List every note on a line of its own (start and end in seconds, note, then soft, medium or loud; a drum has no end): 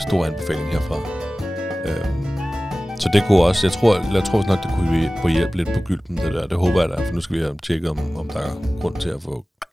0.00 0.27 E5 loud
0.07 0.64 D2 medium
0.07 0.70 D3 medium
0.07 0.27 C4 medium
0.07 0.27 F#4 medium
0.07 0.40 F#4 medium
0.07 0.27 A4 medium
0.07 0.40 A4 medium
0.07 0.40 C5 medium
0.07 0.41 D5 medium
0.07 pandeiro medium
0.07 tamborim medium
0.07 shaker medium
0.07 surdo medium
0.25 0.41 D5 medium
0.25 pandeiro soft
0.25 shaker soft
0.39 0.52 C4 medium
0.39 0.52 F#4 medium
0.39 0.52 A4 medium
0.39 0.90 C5 medium
0.39 muted cavaquinho stroke soft
0.39 pandeiro medium
0.54 1.00 C4 medium
0.54 1.00 F#4 medium
0.54 1.00 A4 medium
0.54 0.72 A4 medium
0.54 0.72 C5 medium
0.54 0.72 D5 medium
0.54 pandeiro medium
0.54 tamborim medium
0.54 shaker medium
0.73 1.30 D2 medium
0.73 1.36 A2 medium
0.73 0.90 F#4 soft
0.73 0.90 A4 medium
0.73 0.90 C5 medium
0.73 pandeiro medium
0.73 shaker medium
0.73 surdo loud
0.78 0.91 D5 medium
0.90 1.06 A4 medium
0.90 1.05 A4 medium
0.90 1.06 C5 medium
0.90 1.06 D5 medium
0.90 pandeiro soft
0.90 shaker soft
1.05 1.28 C4 medium
1.05 1.21 F#4 medium
1.05 1.28 F#4 medium
1.05 1.22 A4 medium
1.05 1.28 A4 medium
1.05 1.39 B4 medium
1.05 1.20 C5 medium
1.05 1.20 D5 medium
1.05 pandeiro medium
1.05 tamborim medium
1.05 shaker medium
1.20 1.38 A4 medium
1.20 1.38 C5 medium
1.20 1.37 D5 medium
1.20 pandeiro medium
1.20 shaker medium
1.39 1.81 F#2 loud
1.39 2.02 F#3 medium
1.39 1.51 C#4 medium
1.39 1.51 E4 medium
1.39 1.56 F#4 soft
1.39 1.51 A#4 medium
1.39 1.56 A#4 medium
1.39 2.08 C#5 medium
1.39 1.56 C#5 medium
1.39 pandeiro medium
1.39 shaker medium
1.39 surdo medium
1.43 1.56 E5 medium
1.56 1.67 C#4 medium
1.56 1.67 E4 medium
1.56 1.68 A#4 medium
1.56 1.73 A#4 medium
1.56 1.73 C#5 medium
1.56 1.72 E5 medium
1.56 pandeiro soft
1.56 shaker soft
1.70 1.99 C#4 medium
1.70 1.99 E4 medium
1.70 2.00 A#4 medium
1.70 muted cavaquinho stroke soft
1.70 pandeiro medium
1.70 tamborim medium
1.86 2.01 F#2 medium
1.86 2.21 A#4 medium
1.86 2.20 C#5 medium
1.86 2.20 E5 medium
1.86 pandeiro medium
1.86 shaker medium
2.04 2.48 C#2 loud
2.04 2.68 C#3 medium
2.04 2.66 C#4 medium
2.04 2.66 E4 medium
2.04 2.66 A#4 medium
2.04 pandeiro medium
2.04 tamborim medium
2.04 shaker medium
2.04 surdo loud
2.22 2.38 C#5 medium
2.22 2.38 E5 medium
2.22 pandeiro soft
2.22 shaker soft
2.26 2.37 A#4 medium
2.37 2.54 F#4 soft
2.37 2.54 A#4 soft
2.37 2.54 C#5 medium
2.37 2.53 E5 medium
2.37 2.84 A5 loud
2.37 pandeiro medium
2.37 shaker medium
2.52 2.68 C#2 medium
2.52 2.70 A#4 medium
2.52 2.70 C#5 medium
2.52 2.69 E5 medium
2.52 pandeiro medium
2.52 shaker medium
2.71 3.27 B1 medium
2.71 3.34 B2 medium
2.71 3.02 A3 medium
2.71 3.02 D#4 soft
2.71 3.02 D#4 medium
2.71 3.02 F#4 medium
2.71 3.03 A4 medium
2.71 3.03 B4 medium
2.71 3.03 D#5 medium
2.71 pandeiro medium
2.71 tamborim medium
2.71 shaker medium
2.71 surdo medium
2.88 2.94 G5 loud
2.88 pandeiro soft
2.88 shaker soft
3.03 3.56 F#5 loud
3.03 muted cavaquinho stroke soft
3.03 pandeiro medium
3.18 3.64 A3 medium
3.18 3.64 D#4 medium
3.18 3.64 F#4 medium
3.18 3.35 A4 medium
3.18 3.35 B4 medium
3.18 3.34 D#5 medium
3.18 pandeiro medium
3.18 tamborim medium
3.18 shaker medium
3.36 3.93 F#2 medium
3.36 4.00 F#3 medium
3.36 3.51 D#4 soft
3.36 3.52 A4 medium
3.36 3.52 B4 medium
3.36 3.52 D#5 medium
3.36 pandeiro medium
3.36 shaker medium
3.36 surdo loud
3.54 3.68 A4 medium
3.54 3.68 B4 medium
3.54 3.69 D#5 medium
3.54 pandeiro soft
3.54 shaker soft
3.68 3.99 A3 medium
3.68 3.84 D#4 medium
3.68 3.99 D#4 medium
3.68 3.99 F#4 medium
3.68 3.85 A4 medium
3.68 3.85 B4 medium
3.68 3.83 D#5 medium
3.68 4.05 F#5 medium
3.68 pandeiro medium
3.68 tamborim medium
3.68 shaker medium
3.85 4.01 A4 medium
3.85 4.01 B4 medium
3.85 4.01 D#5 medium
3.85 pandeiro medium
3.85 shaker medium
4.03 4.45 B1 medium
4.03 4.65 B2 medium
4.03 4.14 G3 medium
4.03 4.18 D4 soft
4.03 4.14 D4 medium
4.03 4.14 E4 medium
4.03 4.18 G4 soft
4.03 4.19 B4 medium
4.03 4.18 E5 soft
4.03 5.03 G5 loud
4.03 pandeiro medium
4.03 shaker medium
4.03 surdo medium
4.19 4.31 G3 medium
4.19 4.31 D4 medium
4.19 4.31 E4 medium
4.19 4.35 G4 medium
4.19 4.34 B4 medium
4.19 4.34 E5 medium
4.19 pandeiro soft
4.19 shaker soft
4.35 4.55 G3 medium
4.35 4.55 D4 medium
4.35 4.55 E4 medium
4.35 muted cavaquinho stroke soft
4.35 pandeiro medium
4.35 tamborim medium
4.35 shaker medium
4.50 4.65 B1 medium
4.50 4.83 G4 medium
4.50 4.83 B4 medium
4.50 4.83 E5 medium
4.50 pandeiro medium
4.50 shaker medium
4.68 5.10 B1 loud
4.68 5.31 B2 medium
4.68 5.29 G3 soft
4.68 5.30 D4 medium
4.68 5.30 E4 medium
4.68 pandeiro medium
4.68 tamborim medium
4.68 shaker medium
4.68 surdo loud
4.85 4.99 G4 medium
4.85 5.00 B4 medium
4.85 5.00 E5 medium
4.85 pandeiro soft
4.85 shaker soft
5.00 5.16 D4 soft
5.00 5.16 G4 medium
5.00 5.16 B4 medium
5.00 5.15 E5 medium
5.00 5.34 F#5 loud
5.00 pandeiro medium
5.15 5.30 B1 medium
5.15 5.33 G4 medium
5.15 5.33 B4 medium
5.15 5.32 E5 medium
5.15 pandeiro medium
5.15 shaker medium
5.34 5.46 A1 medium
5.34 5.45 A3 medium
5.34 5.45 C#4 medium
5.34 5.45 E4 loud
5.34 5.45 E4 medium
5.34 5.45 A4 loud
5.34 5.45 C#5 medium
5.34 surdo medium
5.65 5.79 A1 medium
5.65 5.77 A3 medium
5.65 5.77 C#4 medium
5.65 5.77 E4 medium
5.65 5.77 A4 medium
5.65 5.77 C#5 medium
5.65 surdo loud
6.17 6.29 A1 medium
6.17 6.28 A3 medium
6.17 6.28 C#4 medium
6.17 6.27 E4 medium
6.17 6.27 A4 medium
6.17 6.27 C#5 medium
6.17 6.28 C#5 loud
6.17 surdo loud
6.65 6.78 A1 medium
6.65 6.76 A3 medium
6.65 6.76 C#4 medium
6.65 6.76 E4 medium
6.65 6.76 A4 medium
6.65 6.76 C#5 medium
6.65 6.76 C#5 loud
6.65 surdo medium
6.97 7.10 A1 medium
6.97 7.08 A3 medium
6.97 7.09 C#4 loud
6.97 7.09 E4 medium
6.97 7.09 A4 medium
6.97 7.09 C#5 medium
6.97 surdo loud
7.96 8.53 D2 medium
7.96 8.60 D3 medium
7.96 8.41 A3 medium
7.96 8.41 C#4 medium
7.96 8.41 F#4 medium
7.96 pandeiro medium
7.96 tamborim medium
7.96 shaker medium
7.96 surdo medium
8.16 pandeiro soft
8.16 shaker soft
8.30 pandeiro medium
8.30 tamborim medium
8.45 8.90 A3 medium
8.45 8.90 C#4 medium
8.45 8.90 F#4 medium
8.45 pandeiro medium
8.45 tamborim medium
8.45 shaker medium
8.62 9.07 D2 medium
8.62 9.07 A2 medium
8.62 pandeiro medium
8.62 shaker medium
8.62 surdo loud
8.81 pandeiro soft
8.81 tamborim medium
8.81 shaker soft
8.95 9.07 A3 medium
8.95 9.07 C#4 medium
8.95 9.07 F#4 medium
8.95 pandeiro medium
8.95 tamborim medium
8.95 surdo medium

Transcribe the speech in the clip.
Stor anbefaling herfra. Øhm, så det kunne også, jeg tror, jeg tror nok, det kunne vi på hjælp lidt på gylden, det der. Det håber jeg da, for nu skal vi have tjekket, om, om der er grund til at få